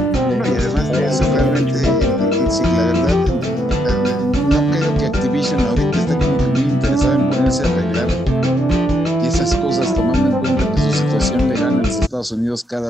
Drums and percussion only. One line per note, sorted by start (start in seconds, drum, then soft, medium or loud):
0.14 kick medium
0.14 cross-stick medium
0.14 closed hi-hat medium
0.30 closed hi-hat soft
0.44 cross-stick medium
0.44 closed hi-hat soft
0.59 kick medium
0.59 cross-stick medium
0.59 closed hi-hat soft
0.77 kick medium
0.77 closed hi-hat medium
0.93 cross-stick medium
0.93 closed hi-hat soft
1.07 closed hi-hat soft
1.21 kick medium
1.21 cross-stick medium
1.21 closed hi-hat soft
1.39 kick medium
1.39 closed hi-hat medium
1.55 cross-stick medium
1.69 closed hi-hat soft
1.84 kick medium
1.84 cross-stick medium
2.01 kick medium
2.01 cross-stick medium
2.01 closed hi-hat medium
2.18 closed hi-hat soft
2.32 cross-stick medium
2.32 closed hi-hat soft
2.46 kick medium
2.46 closed hi-hat soft
2.64 kick medium
2.64 cross-stick medium
2.64 closed hi-hat medium
2.94 cross-stick medium
2.94 closed hi-hat soft
3.09 kick medium
3.09 cross-stick medium
3.26 kick medium
3.26 closed hi-hat medium
3.42 cross-stick medium
3.42 closed hi-hat soft
3.56 closed hi-hat soft
3.71 kick medium
3.71 cross-stick medium
3.89 kick medium
3.89 closed hi-hat medium
4.05 cross-stick medium
4.19 closed hi-hat soft
4.34 kick medium
4.34 cross-stick medium
4.51 kick medium
4.51 cross-stick medium
4.51 closed hi-hat medium
4.68 closed hi-hat soft
4.81 cross-stick medium
4.81 closed hi-hat soft
4.96 kick medium
4.96 closed hi-hat soft
5.14 kick medium
5.14 cross-stick medium
5.14 closed hi-hat medium
5.30 closed hi-hat soft
5.44 cross-stick medium
5.44 closed hi-hat soft
5.58 kick medium
5.58 cross-stick medium
5.58 closed hi-hat soft
5.76 kick medium
5.76 closed hi-hat medium
5.93 cross-stick medium
5.93 closed hi-hat soft
6.07 closed hi-hat soft
6.21 kick medium
6.21 cross-stick medium
6.21 closed hi-hat soft
6.39 kick medium
6.39 closed hi-hat medium
6.55 cross-stick medium
6.69 closed hi-hat soft
6.84 kick medium
6.84 cross-stick medium
7.01 kick medium
7.01 cross-stick medium
7.01 closed hi-hat medium
7.18 closed hi-hat soft
7.32 cross-stick medium
7.32 closed hi-hat soft
7.46 kick medium
7.46 closed hi-hat soft
7.64 kick medium
7.64 cross-stick medium
7.64 closed hi-hat medium
7.94 cross-stick medium
7.94 closed hi-hat soft
8.09 kick medium
8.09 cross-stick medium
8.26 kick medium
8.26 closed hi-hat medium
8.43 cross-stick medium
8.43 closed hi-hat soft
8.57 closed hi-hat soft
8.71 kick medium
8.71 cross-stick medium
8.89 kick medium
8.89 closed hi-hat medium
9.05 cross-stick medium
9.19 closed hi-hat soft
9.34 kick medium
9.34 cross-stick medium
9.51 kick medium
9.51 cross-stick medium
9.51 closed hi-hat medium
9.68 closed hi-hat soft
9.82 cross-stick medium
9.82 closed hi-hat soft
9.96 kick medium
9.96 closed hi-hat soft
10.14 kick medium
10.14 cross-stick medium
10.14 closed hi-hat medium
10.30 closed hi-hat soft
10.44 cross-stick medium
10.44 closed hi-hat soft
10.59 kick medium
10.59 cross-stick medium
10.59 closed hi-hat soft
10.77 kick medium
10.77 closed hi-hat medium
10.93 cross-stick medium
10.93 closed hi-hat soft
11.07 closed hi-hat soft
11.21 kick medium
11.21 cross-stick medium
11.21 closed hi-hat soft
11.39 kick medium
11.39 closed hi-hat medium
11.55 cross-stick medium
11.70 closed hi-hat soft
11.84 kick medium
11.84 cross-stick medium
12.02 kick medium
12.02 cross-stick medium
12.02 closed hi-hat medium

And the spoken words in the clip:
no, y además de eso, realmente, sí, la verdad, no creo que Activision ahorita esté como que muy interesado en ponerse a arreglar y esas cosas, tomando en cuenta que su situación legal en los Estados Unidos cada